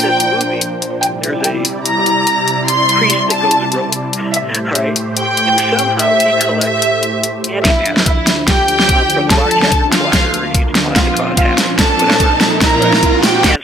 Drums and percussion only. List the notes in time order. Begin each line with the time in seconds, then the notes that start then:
0.20 closed hi-hat
0.41 closed hi-hat
0.61 closed hi-hat
0.82 closed hi-hat
1.03 closed hi-hat
1.23 closed hi-hat
1.44 closed hi-hat
1.65 open hi-hat
1.86 closed hi-hat
2.06 closed hi-hat
2.27 closed hi-hat
2.48 closed hi-hat
2.68 closed hi-hat
2.89 closed hi-hat
3.10 closed hi-hat
3.30 open hi-hat
3.51 closed hi-hat
3.72 closed hi-hat
3.92 closed hi-hat
4.13 closed hi-hat
4.34 closed hi-hat
4.55 closed hi-hat
4.75 closed hi-hat
4.96 open hi-hat
5.17 closed hi-hat
5.37 closed hi-hat
5.58 closed hi-hat
5.79 closed hi-hat
5.99 closed hi-hat
6.20 closed hi-hat
6.41 closed hi-hat
6.61 open hi-hat
6.82 closed hi-hat
7.03 closed hi-hat
7.23 closed hi-hat
7.44 closed hi-hat
7.65 kick, snare, closed hi-hat
7.86 closed hi-hat
7.97 snare
8.06 kick, closed hi-hat
8.27 snare, open hi-hat
8.48 kick, snare, closed hi-hat
8.68 closed hi-hat
8.80 snare
8.89 kick, closed hi-hat
9.10 closed hi-hat
9.30 kick, snare, closed hi-hat
9.51 closed hi-hat
9.62 snare
9.72 kick, closed hi-hat
9.92 snare, open hi-hat
10.13 kick, snare, closed hi-hat
10.34 closed hi-hat
10.54 kick, closed hi-hat
10.75 snare, closed hi-hat
10.96 kick, snare, closed hi-hat
11.17 closed hi-hat
11.37 kick, closed hi-hat
11.58 snare, open hi-hat
11.79 kick, snare, closed hi-hat
11.99 closed hi-hat
12.11 snare
12.20 kick, closed hi-hat
12.41 snare, closed hi-hat
12.61 kick, snare, closed hi-hat
12.82 closed hi-hat
12.93 snare
13.03 kick, closed hi-hat
13.23 snare, open hi-hat
13.44 kick, snare, closed hi-hat